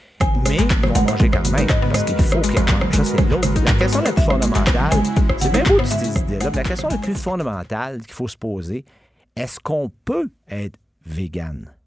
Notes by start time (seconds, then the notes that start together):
0.20 G#1 G#3 F#4 A#4 B4 G#5, kick, cross-stick, closed hi-hat, low conga, shaker
0.34 muted conga, high conga
0.46 G#3, cross-stick, open hi-hat, shaker
0.59 G#1 G#3, clap, closed hi-hat, muted conga, shaker
0.70 B3, kick, clap, closed hi-hat, shaker
0.83 F#3, cross-stick, low conga
0.95 G#1 G#3 F#5, open hi-hat, muted conga, high conga, shaker
1.08 cross-stick, closed hi-hat, shaker
1.20 G#3, kick, closed hi-hat, muted conga, high conga, shaker
1.33 G#1, cross-stick
1.45 open hi-hat, muted conga, low conga, shaker
1.58 D#4, closed hi-hat, high conga, shaker
1.69 G#2 D#5, kick, cross-stick, clap, closed hi-hat, shaker
1.82 B3, muted conga, low conga
1.94 G#3 D#5, cross-stick, open hi-hat, shaker
2.07 closed hi-hat, muted conga, shaker
2.19 G#1, kick, closed hi-hat, low conga, shaker
2.32 cross-stick, muted conga, high conga
2.44 G#3, open hi-hat, shaker
2.57 G#1 G#3, cross-stick, closed hi-hat, muted conga, shaker
2.68 B3, kick, clap, closed hi-hat, shaker
2.81 F#3, cross-stick, low conga
2.93 G#1 G#3, open hi-hat, muted conga, high conga, shaker
3.06 closed hi-hat, shaker
3.18 G#3, kick, cross-stick, closed hi-hat, muted conga, high conga, low conga, shaker
3.31 G#1, clap
3.43 cross-stick, open hi-hat, muted conga, high conga, low conga, shaker
3.56 D#4, kick, closed hi-hat, shaker
3.68 G#2, kick, clap, closed hi-hat, high conga, shaker
3.81 B3, cross-stick, muted conga
3.92 G#3, open hi-hat, shaker
4.06 cross-stick, closed hi-hat, muted conga, shaker
4.17 G#1 C#3 E4 E5, kick, closed hi-hat, low conga, shaker
4.30 cross-stick, muted conga, high conga
4.42 G#3, open hi-hat, shaker
4.55 G#1 G#3, clap, closed hi-hat, muted conga, shaker
4.67 B3, kick, cross-stick, clap, closed hi-hat, shaker
4.80 F#3, low conga
4.91 G#1 G#3 G#5, cross-stick, open hi-hat, muted conga, high conga, shaker
5.05 closed hi-hat, shaker
5.16 G#3, kick, closed hi-hat, muted conga, high conga, shaker
5.29 G#1, cross-stick
5.41 F#5, open hi-hat, muted conga, low conga, shaker
5.54 D#4, cross-stick, closed hi-hat, high conga, shaker
5.66 G#2, kick, clap, closed hi-hat, shaker
5.79 B3, cross-stick, muted conga, low conga
5.91 G#3 E5, open hi-hat, shaker
6.04 closed hi-hat, muted conga, shaker
6.16 G#1, kick, cross-stick, closed hi-hat, low conga, shaker
6.28 muted conga, high conga
6.41 G#3 F#5, cross-stick, open hi-hat, shaker
6.53 G#1 G#3, closed hi-hat, muted conga, shaker
6.65 B3, kick, clap, closed hi-hat, shaker
6.78 F#3, cross-stick, low conga
6.90 G#1 G#3 G#5, open hi-hat, muted conga, high conga, shaker
7.03 cross-stick, closed hi-hat, shaker
7.15 G#3, kick, closed hi-hat, muted conga, high conga, low conga, shaker
7.28 G#1, cross-stick, clap
7.40 open hi-hat, muted conga, high conga, low conga, shaker
7.53 G#3, kick, closed hi-hat, shaker
7.64 G#2, kick, cross-stick, clap, closed hi-hat, high conga, shaker
7.78 G#3, muted conga
7.89 G#3, cross-stick, open hi-hat, shaker
8.02 closed hi-hat, muted conga, shaker